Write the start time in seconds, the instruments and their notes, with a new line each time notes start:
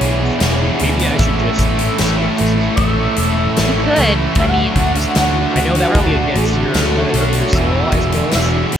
Already playing: distorted electric guitar E2 B2 E3, analog synth pad G#4 E5 F#5, clean electric guitar C#5
0.00 picked electric bass B1, distorted electric guitar E2 B2 E3, overdriven electric guitar E3 B3 D4 G#4, closed hi-hat
0.20 overdriven electric guitar B3 D4 G#4, muted distorted electric guitar stroke
0.39 picked electric bass E1, distorted electric guitar E2, overdriven electric guitar E3 B3 D4 G#4, snare, closed hi-hat, tambourine
0.43 distorted electric guitar B2 E3
0.58 distorted electric guitar E3, overdriven electric guitar B3 D4 G#4
0.65 distorted electric guitar B2
0.79 picked electric bass D2, distorted electric guitar E2, overdriven electric guitar E3 B3 D4 G#4, closed hi-hat
0.83 distorted electric guitar B2 E3
0.97 overdriven electric guitar B3 D4 G#4, closed hi-hat
1.18 picked electric bass A1, overdriven electric guitar A2 E3 A3 C#4 E4, distorted electric guitar A2 E3, analog synth pad A4 C#6, clean electric guitar E5, kick, closed hi-hat
1.23 distorted electric guitar A3
1.57 picked electric bass A1, overdriven electric guitar E3 A3 C#4 E4, kick, closed hi-hat
1.78 distorted electric guitar E3 A3, closed hi-hat
1.97 picked electric bass A1, overdriven electric guitar A2 E3 A3 C#4 E4, distorted electric guitar A2 E3, snare, closed hi-hat, tambourine
2.02 distorted electric guitar A3
2.17 overdriven electric guitar A3 C#4 E4
2.37 picked electric bass A1, distorted electric guitar A2 E3 A3, muted overdriven electric guitar stroke, closed hi-hat
2.57 overdriven electric guitar A3 C#4 E4, muted distorted electric guitar stroke
2.76 picked electric bass A1, distorted electric guitar A2 E3 A3, clean electric guitar E5, kick, closed hi-hat
2.97 distorted electric guitar E3 A3
3.16 picked electric bass E1, distorted electric guitar A2 E3, overdriven electric guitar E3 A3 C#4 E4, closed hi-hat
3.21 distorted electric guitar A3
3.37 overdriven electric guitar A3 C#4 E4, muted distorted electric guitar stroke
3.56 picked electric bass A1, distorted electric guitar A2 E3 A3, overdriven electric guitar A2 E3 A3 C#4 E4, snare, closed hi-hat, tambourine
3.76 distorted electric guitar E3 A3, overdriven electric guitar A3 C#4 E4
3.95 picked electric bass C#2, distorted electric guitar A2 E3 A3, overdriven electric guitar E3 A3, closed hi-hat
3.99 overdriven electric guitar C#4 E4
4.17 overdriven electric guitar A3 C#4 E4
4.34 picked electric bass D2, distorted electric guitar D3 A3, overdriven electric guitar D3, kick, closed hi-hat
4.38 overdriven electric guitar A3 D4 F#4, distorted electric guitar D4, analog synth pad F#4, clean electric guitar F#5
4.76 picked electric bass D2, overdriven electric guitar D3 A3 D4 F#4, kick, closed hi-hat
4.94 distorted electric guitar A3 D4, closed hi-hat
4.99 clean electric guitar E5
5.15 picked electric bass D2, distorted electric guitar D3 A3 D4, overdriven electric guitar D3 A3 D4, snare, closed hi-hat, tambourine
5.19 overdriven electric guitar F#4, clean electric guitar F#5
5.36 overdriven electric guitar A3 D4 F#4
5.54 picked electric bass D2, distorted electric guitar D3 A3 D4, muted overdriven electric guitar stroke, closed hi-hat
5.75 overdriven electric guitar A3 D4 F#4, muted distorted electric guitar stroke, closed hi-hat
5.94 picked electric bass D2, distorted electric guitar D3 A3 D4, clean electric guitar A5, kick, closed hi-hat
6.14 distorted electric guitar A3 D4
6.34 picked electric bass A1, distorted electric guitar D3 A3 D4, overdriven electric guitar D3 A3 D4, clean electric guitar A4, closed hi-hat
6.38 overdriven electric guitar F#4
6.54 overdriven electric guitar A3 D4 F#4, muted distorted electric guitar stroke
6.74 picked electric bass D2, distorted electric guitar D3 A3 D4, overdriven electric guitar D3 A3, snare, closed hi-hat, tambourine
6.78 overdriven electric guitar D4 F#4
6.92 distorted electric guitar A3 D4, overdriven electric guitar F#4
6.98 overdriven electric guitar A3 D4
7.11 picked electric bass B1, distorted electric guitar D3 A3 D4, closed hi-hat
7.15 overdriven electric guitar D3 A3 D4 F#4, clean electric guitar C#5
7.33 overdriven electric guitar D4 F#4, closed hi-hat
7.37 overdriven electric guitar A3
7.50 picked electric bass E1, distorted electric guitar E2 B2 E3, analog synth pad F#4 E5 D6, kick, closed hi-hat
7.55 overdriven electric guitar E3 B3 D4 G#4, clean electric guitar E5
7.92 picked electric bass E1, overdriven electric guitar E3, kick, closed hi-hat
7.97 overdriven electric guitar B3 D4 G#4
8.11 distorted electric guitar B2 E3, closed hi-hat
8.30 distorted electric guitar E2 B2 E3, snare, closed hi-hat, tambourine
8.35 picked electric bass E1, overdriven electric guitar E3 B3 D4 G#4, clean electric guitar E5
8.53 overdriven electric guitar B3 D4 G#4
8.70 distorted electric guitar E2 B2 E3, closed hi-hat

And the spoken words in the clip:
So maybe I should just skip to season three. you could. I mean, Just do it. I know that Or- would be against your that would hurt your soul, I suppose.